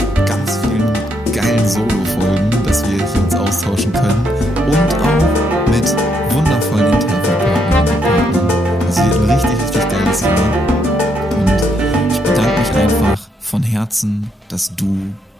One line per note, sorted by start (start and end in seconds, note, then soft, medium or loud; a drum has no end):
0.00 0.10 G1 medium
0.00 0.13 F3 medium
0.00 0.13 F4 medium
0.00 0.13 G4 medium
0.00 high bongo medium
0.00 high conga medium
0.00 high timbale medium
0.00 maracas medium
0.15 0.60 G2 loud
0.15 0.42 D3 medium
0.15 0.42 D4 medium
0.15 0.42 D5 medium
0.15 high bongo soft
0.15 high conga soft
0.15 high timbale medium
0.15 maracas soft
0.31 high bongo medium
0.31 high conga soft
0.31 maracas medium
0.47 0.73 F3 medium
0.47 0.73 F4 medium
0.47 0.73 G4 medium
0.47 high bongo soft
0.47 high conga soft
0.47 high timbale medium
0.47 maracas soft
0.63 1.37 D2 medium
0.63 high bongo soft
0.63 low bongo medium
0.63 high conga medium
0.63 high timbale medium
0.63 low timbale medium
0.63 maracas medium
0.79 1.05 D3 medium
0.79 1.05 D4 medium
0.79 1.05 D5 medium
0.79 high bongo soft
0.79 high conga medium
0.79 maracas soft
0.95 high bongo medium
0.95 high conga soft
0.95 high timbale medium
0.95 maracas medium
1.11 1.37 G3 medium
1.11 1.37 G4 medium
1.11 1.37 A4 medium
1.11 high conga soft
1.11 high timbale medium
1.11 maracas soft
1.26 high bongo medium
1.26 high conga medium
1.26 maracas medium
1.42 1.86 A1 loud
1.42 1.69 D3 medium
1.42 1.69 D4 medium
1.42 1.69 D5 medium
1.42 high bongo soft
1.42 low conga medium
1.42 high timbale loud
1.42 maracas soft
1.58 high bongo medium
1.58 high conga soft
1.58 low conga medium
1.58 high timbale medium
1.58 maracas medium
1.74 2.00 G3 medium
1.74 2.00 G4 medium
1.74 2.00 A4 medium
1.74 high bongo soft
1.74 high conga soft
1.74 maracas soft
1.89 2.63 G1 loud
1.89 high bongo soft
1.89 low bongo medium
1.89 high conga soft
1.89 high timbale loud
1.89 maracas medium
2.05 2.18 D3 medium
2.05 2.19 D4 medium
2.05 2.19 D5 medium
2.05 high bongo soft
2.05 high timbale medium
2.05 maracas soft
2.20 2.47 D3 medium
2.20 2.47 D4 medium
2.20 2.47 D5 medium
2.20 high bongo medium
2.20 high conga soft
2.20 maracas medium
2.37 high conga soft
2.37 high timbale medium
2.37 maracas soft
2.52 2.66 F3 medium
2.52 2.66 F4 medium
2.52 2.66 G4 medium
2.52 high bongo medium
2.52 high conga loud
2.52 high timbale medium
2.52 maracas medium
2.68 3.12 D2 loud
2.68 2.94 D3 medium
2.68 2.94 D4 medium
2.68 2.95 D5 medium
2.68 high bongo soft
2.68 high timbale medium
2.68 maracas soft
2.84 high bongo medium
2.84 high conga soft
2.84 maracas medium
2.99 3.26 F3 medium
2.99 3.26 F4 medium
2.99 3.26 G4 medium
2.99 high bongo soft
2.99 high conga soft
2.99 high timbale medium
2.99 maracas soft
3.15 3.89 F2 medium
3.15 high bongo soft
3.15 low bongo medium
3.15 high conga medium
3.15 high timbale medium
3.15 low timbale medium
3.15 maracas medium
3.31 3.57 F3 medium
3.31 3.57 F4 medium
3.31 3.57 F5 medium
3.31 high bongo soft
3.31 high conga medium
3.31 maracas soft
3.47 high bongo medium
3.47 high conga soft
3.47 high timbale loud
3.47 maracas medium
3.62 3.88 A3 medium
3.62 3.89 A4 medium
3.62 3.89 C5 medium
3.62 high conga soft
3.62 high timbale medium
3.62 maracas soft
3.78 high bongo medium
3.78 high conga medium
3.78 maracas medium
3.93 4.38 C2 medium
3.93 4.20 F3 medium
3.93 4.20 F4 medium
3.93 4.20 F5 medium
3.93 high bongo soft
3.93 low conga medium
3.93 high timbale medium
3.93 maracas soft
4.09 high bongo medium
4.09 high conga soft
4.09 high timbale medium
4.09 maracas medium
4.25 4.51 A3 medium
4.25 4.51 A4 medium
4.25 4.52 C5 medium
4.25 high bongo soft
4.25 high conga soft
4.25 high timbale medium
4.25 maracas soft
4.41 5.14 G1 medium
4.41 high bongo soft
4.41 low bongo medium
4.41 high conga soft
4.41 maracas medium
4.56 4.70 D3 medium
4.56 4.70 D4 medium
4.56 4.71 D5 medium
4.56 high bongo soft
4.56 low timbale medium
4.56 maracas soft
4.72 4.86 D3 medium
4.72 4.88 D3 medium
4.72 4.87 G3 loud
4.72 4.86 D4 medium
4.72 4.86 D5 medium
4.72 cowbell loud
4.72 high conga soft
4.72 low agogo medium
4.72 maracas medium
4.88 5.14 F3 medium
4.88 5.04 F3 medium
4.88 5.03 A3 loud
4.88 5.14 F4 medium
4.88 5.15 G4 medium
4.88 high conga soft
4.88 low agogo medium
4.88 maracas soft
5.04 5.19 G3 medium
5.04 5.19 A#3 loud
5.04 cowbell medium
5.04 high conga medium
5.04 low timbale medium
5.04 low agogo loud
5.04 maracas soft
5.19 5.64 D2 medium
5.19 5.46 F3 loud
5.19 5.51 G3 loud
5.19 5.52 D#4 medium
5.19 5.46 F4 medium
5.19 5.46 D5 medium
5.19 maracas medium
5.35 cowbell loud
5.35 high conga soft
5.35 low agogo medium
5.35 maracas medium
5.51 5.83 D3 medium
5.51 5.83 F3 medium
5.51 5.77 F3 medium
5.51 5.78 F4 medium
5.51 5.78 G4 medium
5.51 high conga soft
5.51 low agogo loud
5.51 maracas soft
5.66 6.40 D2 loud
5.66 cowbell medium
5.66 high conga medium
5.66 low timbale medium
5.66 maracas soft
5.82 6.09 D3 medium
5.82 6.74 D3 medium
5.82 6.73 G3 medium
5.82 6.09 D4 medium
5.82 6.09 D5 medium
5.82 high conga medium
5.82 maracas medium
5.97 cowbell loud
5.97 high conga soft
5.97 low agogo loud
5.97 maracas medium
6.13 6.40 G3 medium
6.13 6.40 G4 medium
6.13 6.41 A4 medium
6.13 low agogo medium
6.13 maracas soft
6.29 cowbell medium
6.29 high conga medium
6.29 low timbale medium
6.29 maracas soft
6.45 6.89 G2 loud
6.45 6.72 D3 medium
6.45 6.72 D4 medium
6.45 6.72 D5 loud
6.45 high conga soft
6.45 low conga medium
6.45 low agogo loud
6.45 maracas medium
6.61 cowbell loud
6.61 high conga soft
6.61 maracas medium
6.77 7.03 D3 loud
6.77 7.03 D4 loud
6.77 7.04 D5 loud
6.77 high conga soft
6.77 maracas soft
6.92 7.66 G2 loud
6.92 cowbell medium
6.92 high conga medium
6.92 low timbale medium
6.92 low agogo loud
6.92 maracas soft
7.08 7.22 D3 medium
7.08 7.22 D4 medium
7.08 7.22 D5 medium
7.08 low agogo medium
7.08 maracas medium
7.24 7.37 D3 medium
7.24 7.40 D3 medium
7.24 7.40 F3 loud
7.24 7.37 D4 medium
7.24 7.37 D5 medium
7.24 cowbell loud
7.24 high conga soft
7.24 low agogo medium
7.24 maracas loud
7.39 7.70 D#3 medium
7.39 7.65 F3 medium
7.39 7.70 G3 loud
7.39 7.66 F4 medium
7.39 7.66 G4 medium
7.39 high conga soft
7.39 low agogo medium
7.39 maracas soft
7.55 cowbell medium
7.55 high conga loud
7.55 low timbale medium
7.55 low agogo loud
7.55 maracas soft
7.71 8.15 D2 loud
7.71 7.97 D3 medium
7.71 7.80 A3 medium
7.71 7.79 C4 loud
7.71 7.97 D4 loud
7.71 7.97 D5 medium
7.71 maracas medium
7.87 7.96 G3 medium
7.87 7.95 A#3 medium
7.87 cowbell loud
7.87 high conga soft
7.87 low agogo medium
7.87 maracas medium
8.02 8.28 F3 medium
8.02 8.33 G3 medium
8.02 8.32 A#3 loud
8.02 8.29 F4 medium
8.02 8.29 G4 medium
8.02 high conga soft
8.02 low agogo loud
8.02 maracas soft
8.17 8.91 F2 loud
8.17 cowbell medium
8.17 high conga medium
8.17 low timbale medium
8.17 maracas soft
8.34 9.25 C3 medium
8.34 9.24 F3 medium
8.34 8.60 F3 medium
8.34 8.60 F4 medium
8.34 8.60 F5 medium
8.34 high conga medium
8.34 maracas medium
8.49 cowbell loud
8.49 high conga soft
8.49 low agogo loud
8.49 maracas medium
8.65 8.91 A3 medium
8.65 8.91 A4 medium
8.65 8.91 C5 medium
8.65 high conga soft
8.65 low agogo medium
8.65 maracas soft
8.80 cowbell medium
8.80 high conga loud
8.80 low timbale medium
8.80 maracas soft
8.96 9.40 C2 loud
8.96 9.23 F3 loud
8.96 9.23 F4 loud
8.96 9.23 F5 loud
8.96 high conga soft
8.96 low conga medium
8.96 low agogo loud
8.96 maracas medium
9.11 cowbell loud
9.11 maracas medium
9.28 9.54 F3 loud
9.28 9.54 F4 loud
9.28 9.54 F5 loud
9.28 high conga soft
9.28 maracas soft
9.43 10.16 G1 medium
9.43 cowbell medium
9.43 high conga medium
9.43 low timbale medium
9.43 low agogo loud
9.43 maracas soft
9.59 9.72 D3 medium
9.59 9.72 D4 medium
9.59 9.73 D5 medium
9.59 low agogo medium
9.59 maracas medium
9.74 9.88 D3 medium
9.74 9.90 D3 medium
9.74 9.90 G3 loud
9.74 9.88 D4 medium
9.74 9.88 D5 medium
9.74 cowbell loud
9.74 high conga soft
9.74 low agogo medium
9.74 maracas medium
9.90 10.16 F3 medium
9.90 10.07 F3 medium
9.90 10.07 A3 loud
9.90 10.16 F4 medium
9.90 10.17 G4 medium
9.90 high conga soft
9.90 low agogo medium
9.90 maracas soft
10.05 10.14 G3 medium
10.05 10.14 A#3 loud
10.05 cowbell medium
10.05 high conga medium
10.05 low timbale medium
10.05 low agogo loud
10.05 maracas soft
10.21 10.65 D2 loud
10.21 10.48 F3 loud
10.21 10.52 G3 loud
10.21 10.52 D#4 medium
10.21 10.48 F4 medium
10.21 10.48 D5 loud
10.21 maracas medium
10.37 cowbell medium
10.37 high conga soft
10.37 low agogo medium
10.37 maracas medium
10.52 10.84 D3 medium
10.52 10.79 F3 medium
10.52 10.85 F3 medium
10.52 10.79 F4 medium
10.52 10.79 G4 medium
10.52 high conga soft
10.52 low agogo loud
10.52 maracas soft
10.68 11.42 D2 loud
10.68 cowbell medium
10.68 high conga medium
10.68 low timbale loud
10.68 maracas soft
10.84 11.10 D3 medium
10.84 11.79 D3 medium
10.84 11.79 G3 medium
10.84 11.10 D4 medium
10.84 11.10 D5 medium
10.84 high conga medium
10.84 maracas medium
10.99 cowbell loud
10.99 high conga soft
10.99 low agogo loud
10.99 maracas medium
11.15 11.42 G3 medium
11.15 11.42 G4 medium
11.15 11.42 A4 medium
11.15 high conga soft
11.15 low agogo medium
11.15 maracas soft
11.31 cowbell medium
11.31 high conga medium
11.31 low timbale medium
11.31 maracas soft
11.46 11.91 A1 loud
11.46 11.73 D3 medium
11.46 11.74 D4 loud
11.46 11.74 D5 medium
11.46 high conga soft
11.46 low conga medium
11.46 low agogo loud
11.46 maracas medium
11.62 cowbell loud
11.62 high conga soft
11.62 low conga medium
11.62 maracas loud
11.78 12.05 D3 loud
11.78 12.05 D4 loud
11.78 12.05 D5 loud
11.78 high conga soft
11.78 maracas soft
11.94 12.67 G1 loud
11.94 cowbell medium
11.94 high conga medium
11.94 low timbale medium
11.94 low agogo loud
11.94 maracas soft
12.10 12.23 D3 medium
12.10 12.24 D4 medium
12.10 12.24 D5 medium
12.10 low agogo medium
12.10 maracas medium
12.25 12.39 D3 medium
12.25 12.41 D3 medium
12.25 12.40 F3 loud
12.25 12.39 D4 medium
12.25 12.39 D5 medium
12.25 cowbell loud
12.25 high conga soft
12.25 low agogo medium
12.25 maracas loud
12.41 12.71 D#3 medium
12.41 12.67 F3 medium
12.41 12.71 G3 loud
12.41 12.67 F4 medium
12.41 12.68 G4 medium
12.41 high conga soft
12.41 low agogo medium
12.41 maracas soft
12.57 cowbell medium
12.57 high conga medium
12.57 low timbale medium
12.57 low agogo medium
12.57 maracas soft
12.72 13.14 D2 loud
12.72 12.99 D3 loud
12.72 12.88 A3 medium
12.72 12.87 C4 loud
12.72 13.00 D4 loud
12.72 13.00 D5 loud
12.72 maracas medium
12.88 13.02 G3 medium
12.88 13.04 A#3 loud
12.88 cowbell loud
12.88 high conga soft
12.88 low agogo medium
12.88 maracas medium
13.04 13.14 D#3 medium
13.04 13.14 F3 medium
13.04 13.14 G3 medium
13.04 13.14 F4 loud
13.04 13.14 G4 loud
13.04 high conga soft
13.04 low agogo loud
13.04 maracas soft